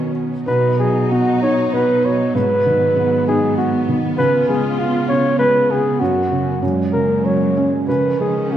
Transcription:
Already playing: felt piano B2 F#3 D#4 F#4, string section D#3 B3 C#4, flugelhorn B4
0.47 string section B2 F#3 D#4, felt piano B2, flugelhorn B4
0.79 felt piano F#3, flugelhorn G#4
1.11 felt piano B3, flugelhorn F#4
1.42 felt piano D#4, flugelhorn C#5
1.73 felt piano B3, flugelhorn B4
2.04 felt piano F#3, flugelhorn C#5
2.35 felt piano G#2, string section G#2 B3, flugelhorn B4
2.66 felt piano D#3
2.97 felt piano B3
3.27 felt piano D#4, flugelhorn G#4
3.57 felt piano B3, flugelhorn F#4
3.88 felt piano D#3
4.18 felt piano C#3, string section C#3 F4, flugelhorn B4
4.48 felt piano G#3, flugelhorn G#4
4.79 felt piano B3, flugelhorn F4
5.09 felt piano C#3, flugelhorn C#5
5.39 felt piano G#3, flugelhorn B4
5.70 felt piano B3, flugelhorn G#4
6.00 felt piano F#2, string section F#2, flugelhorn F#4
6.31 felt piano C#3
6.62 felt piano F#2, string section A#2 F#3 G#3
6.92 felt piano C#3, flugelhorn A#4
7.25 felt piano F#3, flugelhorn C#5
7.57 felt piano C#4
7.88 felt piano C#3, string section D#3 F3 C#4, flugelhorn B4
8.20 felt piano G#3, flugelhorn G#4
8.52 felt piano C#4, flugelhorn F4

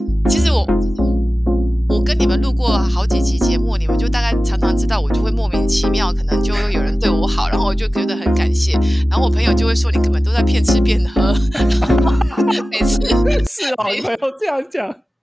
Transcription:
0.08 sub bass G#1
0.25 synth pluck G#3 C4 D#4 F4
0.38 sub bass C#2
0.68 sub bass F1, synth pluck G#3 C4 D#4 F4
0.98 sub bass A#1, synth pluck G#3 C4 C#4 F4
1.46 synth pluck G#3 C4 C#4 F4
1.89 synth pluck G#3 C4 C#4 F4
2.20 synth pluck G#3 C4 C#4 F4
2.68 synth pluck G#3 C4 C#4 F4
3.10 synth pluck G#3 C4 C#4 F4
3.41 sub bass G#1, synth pluck A#3 C4 D#4 F4
3.89 synth pluck A#3 C4 D#4 F4
4.32 synth pluck A#3 C4 D#4 F4
4.62 synth pluck A#3 C4 D#4 F4
5.10 synth pluck A#3 C4 D#4 F4
5.53 sub bass F1, synth pluck G#3 C4 D#4 G4
5.83 synth pluck G#3 C4 D#4 G4
6.31 synth pluck G#3 C4 D#4 G4
6.74 synth pluck G#3 C4 D#4 G4
7.04 synth pluck G#3 C4 D#4 G4
7.52 synth pluck G#3 C4 D#4 G4
7.95 synth pluck G#3 C4 D#4 G4
8.26 sub bass C#2, synth pluck G#3 C4 D#4 F4
8.74 synth pluck G#3 C4 D#4 F4
9.17 synth pluck G#3 C4 D#4 F4
9.47 synth pluck G#3 C4 D#4 F4
9.95 synth pluck G#3 C4 D#4 F4
10.38 synth pluck G#3 C4 D#4 F4
10.68 sub bass A#1, synth pluck G#3 C4 C#4 F4
11.16 sub bass G#1, synth pluck G#3 C4 C#4 F4
11.59 sub bass A#1, synth pluck G#3 C4 C#4 F4
11.89 sub bass A#1, synth pluck G#3 C4 C#4 F4
12.37 synth pluck G#3 C4 C#4 F4
12.80 sub bass D#1, synth pluck G#3 C4 C#4 F4
13.11 sub bass G#1, synth pluck A#3 C4 D#4 F4

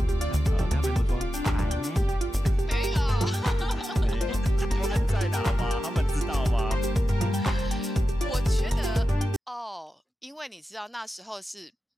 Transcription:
Already playing: analog synth bass D2, ambient pad D3 A3 C4 F4, string section F4 D5 D6
0.09 synth arpeggio sound G4, closed hi-hat, shaker
0.21 synth arpeggio sound F4, analog synth lead D5, closed hi-hat
0.34 analog synth bass D2, closed hi-hat, shaker
0.46 synth arpeggio sound G4, analog synth lead A4, kick, closed hi-hat, shaker
0.59 synth arpeggio sound G4, closed hi-hat, low conga, shaker
0.71 analog synth bass D2, synth arpeggio sound A5, closed hi-hat
0.83 synth arpeggio sound G4, analog synth lead G4, closed hi-hat, shaker
0.96 synth arpeggio sound A4, kick, closed hi-hat, shaker
1.09 analog synth bass D1, analog synth lead F4, synth arpeggio sound G4, closed hi-hat, shaker
1.21 synth arpeggio sound F4, closed hi-hat
1.34 analog synth lead D4, synth arpeggio sound G5, closed hi-hat, shaker
1.46 analog synth bass D2, synth arpeggio sound G4, kick, clap, closed hi-hat, shaker
1.59 closed hi-hat, low conga, shaker
1.71 synth arpeggio sound G5, closed hi-hat
1.84 closed hi-hat, shaker
1.96 analog synth bass G1, ambient pad G3 D4 A#4 A5, synth arpeggio sound G4, analog synth lead G4, string section G4, kick, closed hi-hat, shaker
2.09 synth arpeggio sound G4, closed hi-hat, shaker
2.21 string section A#3, synth arpeggio sound F4, closed hi-hat
2.34 analog synth bass G1, closed hi-hat, shaker
2.42 synth arpeggio sound G4, string section A5, kick, shaker
2.46 closed hi-hat
2.58 synth arpeggio sound G4, closed hi-hat, shaker
2.71 analog synth bass G1, analog synth lead A#4, synth arpeggio sound A#5, closed hi-hat
2.84 synth arpeggio sound G4, closed hi-hat, shaker
2.96 synth arpeggio sound A#4, kick, closed hi-hat, shaker
3.09 analog synth bass G2, synth arpeggio sound G4, analog synth lead A4, closed hi-hat, shaker
3.21 synth arpeggio sound F4, closed hi-hat, low conga
3.34 synth arpeggio sound G5, closed hi-hat, shaker
3.46 analog synth bass G1, synth arpeggio sound G4, analog synth lead A#4, kick, clap, closed hi-hat, shaker
3.59 closed hi-hat, shaker
3.71 synth arpeggio sound G5, closed hi-hat
3.84 closed hi-hat, shaker
3.96 analog synth bass G1, synth arpeggio sound G4, kick, closed hi-hat, shaker
4.09 synth arpeggio sound G4, closed hi-hat, shaker
4.21 synth arpeggio sound F4, analog synth lead C5, closed hi-hat
4.34 analog synth bass G1, closed hi-hat, shaker
4.45 synth arpeggio sound G4, analog synth lead G4, kick, closed hi-hat, shaker
4.58 synth arpeggio sound G4, closed hi-hat, shaker
4.71 analog synth bass G1, synth arpeggio sound A#5, closed hi-hat
4.83 synth arpeggio sound G4, analog synth lead A4, closed hi-hat, shaker
4.95 synth arpeggio sound A#4, kick, closed hi-hat, shaker
5.08 analog synth bass G2, synth arpeggio sound G4, analog synth lead A4, closed hi-hat, shaker
5.21 synth arpeggio sound F4, closed hi-hat
5.33 analog synth lead A#4, synth arpeggio sound G5, closed hi-hat, shaker
5.45 analog synth bass G1, synth arpeggio sound G4, kick, clap, closed hi-hat, shaker
5.59 closed hi-hat, low conga, shaker
5.71 synth arpeggio sound G5, closed hi-hat
5.84 closed hi-hat, shaker
5.96 analog synth bass G1, synth arpeggio sound G4, ambient pad G4, analog synth lead A4, kick, closed hi-hat, shaker
6.09 synth arpeggio sound G4, closed hi-hat, shaker
6.21 synth arpeggio sound F4, closed hi-hat
6.33 analog synth bass G1, closed hi-hat, shaker
6.46 synth arpeggio sound G4, kick, closed hi-hat, shaker
6.58 synth arpeggio sound G4, closed hi-hat, shaker
6.71 analog synth bass G1, analog synth lead C5, synth arpeggio sound A#5, closed hi-hat
6.83 synth arpeggio sound G4, closed hi-hat, shaker
6.96 synth arpeggio sound A#4, kick, closed hi-hat, shaker
7.08 analog synth bass G2, synth arpeggio sound G4, analog synth lead A#4, closed hi-hat, shaker
7.21 synth arpeggio sound F4, closed hi-hat, low conga
7.34 synth arpeggio sound G5, closed hi-hat, shaker
7.46 analog synth bass G1, synth arpeggio sound G4, analog synth lead C5, kick, clap, closed hi-hat, shaker
7.59 closed hi-hat, shaker
7.71 synth arpeggio sound G5, closed hi-hat
7.84 closed hi-hat, shaker
7.96 analog synth bass G1, synth arpeggio sound G4, kick, closed hi-hat, shaker
8.08 synth arpeggio sound G4, closed hi-hat, shaker
8.21 synth arpeggio sound F4, analog synth lead D5, closed hi-hat
8.34 analog synth bass G1, closed hi-hat, shaker
8.46 synth arpeggio sound G4, analog synth lead A4, kick, closed hi-hat, shaker
8.58 synth arpeggio sound G4, closed hi-hat, shaker
8.71 analog synth bass G1, synth arpeggio sound A#5, closed hi-hat
8.83 analog synth lead F4, synth arpeggio sound G4, closed hi-hat, shaker
8.96 synth arpeggio sound A#4, kick, closed hi-hat, shaker
9.09 analog synth bass G2, analog synth lead D4, synth arpeggio sound G4, closed hi-hat, shaker
9.21 synth arpeggio sound G5, closed hi-hat

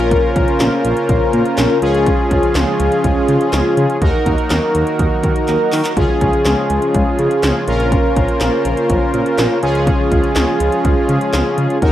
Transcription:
Already playing: analog synth bass A#1, analog synth pad C#3 A#3 F4 C5, analog polysynth C#4 F4 A#4
0.11 kick, closed hi-hat
0.36 analog synth bass A#1, kick, closed hi-hat
0.48 closed hi-hat
0.60 analog synth bass A#1, snare, clap, closed hi-hat
0.85 analog synth bass A#1, closed hi-hat
0.97 closed hi-hat
1.09 analog synth bass A#1, kick, closed hi-hat
1.33 analog synth bass A#2, closed hi-hat
1.46 closed hi-hat
1.57 analog synth bass A#1, snare, clap, closed hi-hat
1.82 analog synth bass C#2, analog synth pad F3 G#3 F4, analog polysynth C#4 F4 G#4, closed hi-hat
1.95 closed hi-hat
2.06 kick, closed hi-hat
2.31 analog synth bass C#2, kick, closed hi-hat
2.43 closed hi-hat
2.55 analog synth bass C#2, snare, clap, closed hi-hat
2.80 analog synth bass C#2, closed hi-hat
2.92 closed hi-hat
3.04 analog synth bass C#2, kick, closed hi-hat
3.28 analog synth bass C#3, closed hi-hat
3.41 closed hi-hat
3.53 analog synth bass C#2, snare, clap, closed hi-hat
3.77 analog synth bass C#3, closed hi-hat
3.90 closed hi-hat
4.02 analog synth bass D#2, analog synth pad D#3 F#3 A#3 F#4, analog polysynth D#4 F#4 A#4, kick, closed hi-hat
4.26 analog synth bass D#2, kick, closed hi-hat
4.38 closed hi-hat
4.50 analog synth bass D#2, snare, clap, closed hi-hat
4.75 analog synth bass D#2, closed hi-hat
4.87 closed hi-hat
4.99 analog synth bass D#2, kick, closed hi-hat
5.23 analog synth bass D#3, kick, closed hi-hat
5.36 closed hi-hat
5.48 analog synth bass D#2, clap, closed hi-hat
5.72 analog synth bass D#3, clap, open hi-hat
5.85 clap, closed hi-hat
5.97 analog synth bass C#2, analog synth pad C#3 F3 G#3 F4, analog polysynth C#4 F4 G#4, kick, closed hi-hat
6.21 analog synth bass C#2, kick, closed hi-hat
6.33 closed hi-hat
6.45 analog synth bass C#2, snare, clap, closed hi-hat
6.70 analog synth bass C#2, closed hi-hat
6.82 closed hi-hat
6.94 analog synth bass C#2, kick, closed hi-hat
7.19 analog synth bass C#3, closed hi-hat
7.31 closed hi-hat
7.43 analog synth bass C#2, snare, clap, closed hi-hat
7.68 analog synth bass A#1, analog synth pad C#3 A#3 C5, analog polysynth C#4 F4 A#4, closed hi-hat
7.80 closed hi-hat
7.92 kick, closed hi-hat
8.16 analog synth bass A#1, kick, closed hi-hat
8.28 closed hi-hat
8.41 analog synth bass A#1, snare, clap, closed hi-hat
8.65 analog synth bass A#1, closed hi-hat
8.77 closed hi-hat
8.90 analog synth bass A#1, kick, closed hi-hat
9.14 analog synth bass A#2, closed hi-hat
9.26 closed hi-hat
9.38 analog synth bass A#1, snare, clap, closed hi-hat
9.63 analog synth bass C#2, analog synth pad F3 G#3 F4, analog polysynth C#4 F4 G#4, closed hi-hat
9.75 closed hi-hat
9.87 kick, closed hi-hat
10.12 analog synth bass C#2, kick, closed hi-hat
10.24 closed hi-hat
10.36 analog synth bass C#2, snare, clap, closed hi-hat
10.60 analog synth bass C#2, closed hi-hat
10.72 closed hi-hat
10.85 analog synth bass C#2, kick, closed hi-hat
11.09 analog synth bass C#3, closed hi-hat
11.21 closed hi-hat
11.33 analog synth bass C#2, snare, clap, closed hi-hat
11.58 analog synth bass C#3, closed hi-hat
11.70 closed hi-hat
11.82 analog synth bass D#2, analog synth pad D#3 F#3 A#3 F#4, analog polysynth D#4 F#4 A#4, kick, closed hi-hat

